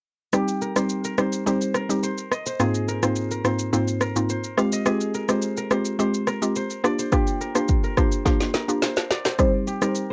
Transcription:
0.33 G3 C4 D#4 G4, cross-stick, shaker
0.48 shaker
0.62 A#4, shaker
0.76 G3 C4 D#4 G4 C5, cross-stick, shaker
0.89 shaker
1.04 A#4, shaker
1.18 G3 C4 D#4 G4 C5, cross-stick, shaker
1.32 shaker
1.46 G3 C4 D#4 G4 C5, shaker
1.61 shaker
1.74 A#4, cross-stick, shaker
1.89 G3 C4 D#4 G4, shaker
2.03 C5, shaker
2.18 shaker
2.31 D#5, cross-stick, shaker
2.46 C5, shaker
2.59 G#2 A#3 C4 D#4 F4 G#4, cross-stick, shaker
2.74 shaker
2.88 A#4, shaker
3.02 G#2 A#3 C4 D#4 F4 C5, cross-stick, shaker
3.16 shaker
3.31 A#4, shaker
3.44 G#2 A#3 C4 D#4 F4 C5, cross-stick, shaker
3.59 shaker
3.73 G#2 A#3 C4 D#4 F4 C5, shaker
3.88 shaker
4.01 A#4, cross-stick, shaker
4.16 G#2 A#3 C4 D#4 F4, shaker
4.29 C5, shaker
4.44 shaker
4.57 G#3 C4 F4 G4 F5, cross-stick, shaker
4.72 D#5, shaker
4.86 G#3 C4 F4 G4 G#4, cross-stick, shaker
5.01 shaker
5.14 A#4, shaker
5.29 G#3 C4 F4 G4 C5, cross-stick, shaker
5.42 shaker
5.57 A#4, shaker
5.71 G#3 C4 F4 G4 C5, cross-stick, shaker
5.85 shaker
5.99 G#3 C4 F4 G4 C5, shaker
6.14 shaker
6.27 A#4, cross-stick, shaker
6.42 G#3 C4 F4 G4, shaker
6.56 C5, shaker
6.70 shaker
6.84 A#3 D4 F4 G4 D5, cross-stick, shaker
6.99 C5, shaker
7.12 A#3 D4 F4 G4, kick, cross-stick, shaker
7.27 shaker
7.41 A#4, shaker
7.55 A#3 D4 F4 G4 C5, cross-stick, shaker
7.68 kick, shaker
7.83 A#4, shaker
7.97 A#3 D4 F4 G4 C5, kick, cross-stick, shaker
8.12 shaker
8.25 A#3 D4 F4 G4 C5, kick, snare, shaker
8.40 snare, shaker
8.54 A#4, snare, shaker
8.68 A#3 D4 F4 G4, shaker
8.82 C5, snare, shaker
8.97 snare, shaker
9.11 D5, snare, shaker
9.25 C5, snare, shaker
9.39 G3 C4 D#4 G4 C5, kick, cross-stick, shaker
9.67 G4, shaker
9.82 G3 C4 D#4 G4 A#4 C5, cross-stick, shaker
9.95 shaker

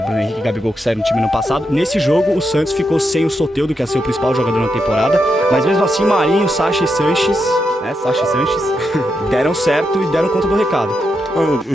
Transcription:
0.05 G5
0.11 E5
0.28 A4
0.41 B4
1.00 E5
1.14 G5
1.45 G4
1.57 A4
1.75 B4
1.91 D5
2.35 A4
2.65 G4
3.85 G4 G5
3.99 A4 A5
4.14 G4 A4 G5
4.32 B4 B5
4.45 A4 A5
4.60 B4 B5
4.75 D5 D6
4.79 D5
4.91 E5 E6
5.05 D5 D6
5.20 A4
5.25 A4
5.38 B4
5.48 A4 A5
5.56 A4
5.64 G4 G5
5.68 G4
5.80 A5
5.84 A4
5.94 B5
5.99 B4
6.15 A4
6.23 G4 G5
6.28 G4
6.38 B4 B5
6.42 B4
6.52 A4 B4 A5
6.57 A4
6.64 G4 A5
6.68 G5
6.72 G4
6.81 B4 B5
6.88 B4
6.95 A4 A5
7.01 A4
7.10 G4 G5
7.18 G4
7.25 A4
7.31 A4
7.41 B4 B5
8.01 B4 B5
8.15 D5 D6
8.22 D5 E5
8.27 D6
8.32 B4 B5
8.43 A4 B4 A5
8.47 A4
8.61 G4 G5
8.74 A4 B4 A5
8.79 A4
8.94 B4
9.07 A4 A5
9.21 G4 G5
9.27 G4
9.37 A4 A5
9.42 G4 A4 A5
9.48 A4 B4 B5
9.58 B4
9.66 A4
9.71 A4
9.81 G4 G5
9.86 G4
9.97 A4 A5
10.02 A4
10.12 B4 B5
10.24 A4
10.29 A4
10.39 G4 G5
10.43 G4
10.53 B4
10.57 B4 B5
10.69 A4
10.73 A4
10.79 D5
10.85 B4 B5
10.99 G4 G5
11.13 A4 A5
11.30 G4 G5
11.45 B4 B5

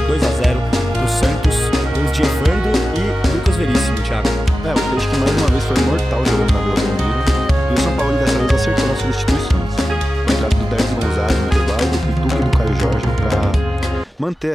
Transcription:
Already playing: C#2 A#2 C#4 F4 G#4 A#4 F5 G#5 C#6
0.21 G#3 A#3 C#4 D4 F4 G#4 C#5, snare, ride
0.42 A#1 A#2 A#4 F5 D6, kick, ride
0.72 F#1 A#3 D4 F4 G#4 A#4, snare, ride
0.94 A1 G#3 D4 F4, ride
1.23 A#3 D4 F4 G#4 C5, kick, snare, ride
1.44 A#1 A#2 C#4 D#4 G#4 D#5 F#5 C#6, kick, ride
1.73 C2 A#3 C#4 D#4 F#4 A#4, snare, ride
1.85 C#4 F#4 A#4
1.95 C#2, ride
2.23 A#3 C#4 D#4 F#4 G#4 A#4, snare, ride
2.45 A#1 C#4 D#4 F#4, kick, ride
2.74 A#3 C#4 D#4 F#4 G#4, snare, ride
2.95 G1 C#4 F#4 A#4, ride
3.24 A#3 C#4 D#4 F#4 C#5, kick, snare, ride
3.45 G#1 G#2 C#4 F4 G#4 C#5 F5, kick, ride
3.74 C2 G#3 C#4 F4 G#4 C#5, snare, ride
3.97 A#1 A#4, ride
4.25 G#3 C#4 F4 G#4 A#4, snare, ride
4.46 G#1 G#2 D#5 F#5 C6, kick, ride
4.76 G#3 C4 D#4 F#4 G#4 A#4, snare, ride
4.97 G1 C4 D#4 G#4, snare
5.12 snare
5.26 G#3 C4 D#4 F#4 A#4, snare
5.37 snare
5.47 G#1 D#4 F#4 A#4, kick, crash
5.76 D#2 G#3 C4 D#4 F#4 G#4, snare, clap, ride
5.87 D#4 F#4 C5
5.99 C2, ride
6.26 A#1 G#3 C4 D#4 F#4 G#4 A#4, snare, clap, ride
6.48 G#1 G#2 C4 D#4 G#4, kick, ride
6.76 G#3 C4 D#4 F#4 A#4 C5, snare, clap, ride
6.97 C2 F#4 C5 D#5, ride
7.27 G#3 C4 D#4 F#4 G#4, kick, snare, clap, ride
7.48 C#2 C#3 F4 G#4 C#5 F5, kick, ride
7.77 C2 G#3 C4 C#4 F4 G#4, snare, clap, ride
7.88 C5
7.98 A#1 F4 G#4 C#5, ride
8.27 G#3 C4 C#4 F4 A#4, snare, clap, ride
8.38 D#5
8.49 G#1 G#2 F#4 G#4 A#4 C#5 F#5 A#5, kick, ride
8.78 A#3 C#4 D#4 F#4 G#4, snare, clap, ride
8.99 G1 A#4, ride
9.28 A#3 C#4 D#4 F4 F#4 G#4, kick, snare, clap, ride
9.50 G#1 G#2 C#5 F5 C#6, kick, ride
9.78 D#2 G#3 C#4 F4 G#4 C#5, snare, clap, ride
9.90 C#4 F4 G#4
10.01 C#2, ride
10.28 G#3 C4 C#4 F4 G#4 C#5, snare, clap, ride
10.50 G#1 G#2 D#5 C6, kick, ride
10.79 C4 D#4 F#4 G#4 C5, snare, clap, ride
11.00 D#2 D#4 F#4 A#4, ride
11.29 C4 D#4 F#4 G#4 C5, kick, snare, clap, ride
11.51 C#2 C#3 C4 F4 G#4 C5 F5, kick, snare
11.67 snare
11.79 D#2 C4 C#4 F4 F#4 G#4 C5, snare, clap
11.92 snare
12.00 C#2 F4, high tom
12.17 high tom
12.30 G#3 C4 C#4 F4 G#4 C#5, clap, high tom
12.42 mid tom
12.53 C2, kick, mid tom
12.67 mid tom
12.80 C4 C#4 F4 G#4 A#4, clap, mid tom
12.92 mid tom
13.03 C2 F4 A#4, mid tom
13.18 floor tom
13.31 C4 C#4 F4 G#4 C5, clap, floor tom
13.43 floor tom
13.53 C#2 C#3 G#3 C4 F4 G#4 C5 F5 C6, kick, closed hi-hat
13.83 C4 C#4 F4 G#4, cross-stick, closed hi-hat
13.94 C4 F4 G#4

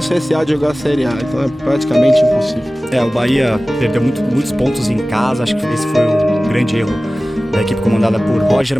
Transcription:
Already playing: C3 C5
0.00 D#3 C4
0.38 C4
0.80 D#3 C4
1.20 D#3
1.59 D#3
1.77 G4
1.95 G#4 D#5
2.14 G4
2.31 G3
2.48 A#3
2.66 G4
2.83 A#4
3.00 A#3 C5
3.17 G3
3.36 G4
3.53 A#3
3.67 D3 A#4
3.83 G#3
4.00 A#3
4.16 G#3
4.32 A#3
4.49 G#3
4.66 A#3 G#4
4.82 G#3
4.98 A#3 A#4
5.15 G#3
5.31 A#3
5.47 G#3
5.63 D#3
5.79 G4
5.95 G#4 D#5
6.11 G4
6.28 G3
6.43 A#3
6.59 G4
6.73 A#4
6.87 A#3 C5
7.04 G3
7.21 G4
7.36 A#3
7.53 G2 A#4
7.70 G3
7.85 G#3
8.01 G3
8.18 D#3
8.34 D#4
8.50 G3 G#4

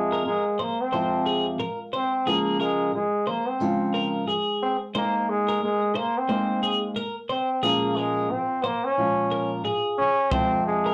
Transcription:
Already playing: F2 C3 F3 G#3 C4 F4
0.12 A#4
0.24 F2 C3 F3 G#3
0.58 F2 C3 F3 A#3 C5
0.81 C4
0.92 F2 C3 F3 G#3 C4 F4 C5
1.26 G#4
1.58 F2 C3 F3 A#4
1.93 C4 C5
2.26 C#3 F3 G#3 A#3 C#4 F4 G#4
2.60 G#3 A#4
2.93 C#3 F3 G#3
3.26 C#3 F3 A#3 C5
3.48 C4
3.60 C#3 F3 G#3 F4
3.94 A#4
4.27 C#3 F3 G#4
4.62 C4
4.94 G#3 A#3 D#4 G#4 C5
5.29 G#3
5.49 A#4
5.61 G#3 A#3
5.94 G#3 A#3 C5
6.18 C4
6.28 G#3 A#3 D#4 G#4 C5
6.63 G#4
6.94 G#3 A#3 A#4
7.29 C4 C5
7.62 A#2 F3 G#3 A#3 C#4 F4 G#4
7.97 G#3 A#4
8.30 A#2 F3 C4
8.63 A#2 F3 A#3 C5
8.84 C#4
8.97 A#2 F3 G#3 C#4 F4
9.32 A#4
9.64 A#2 F3 G#4
9.98 A#2 F3 C#4
10.31 F2 C3 F3 G#3 C4 F4 C5, kick
10.66 G#3
10.86 A#4

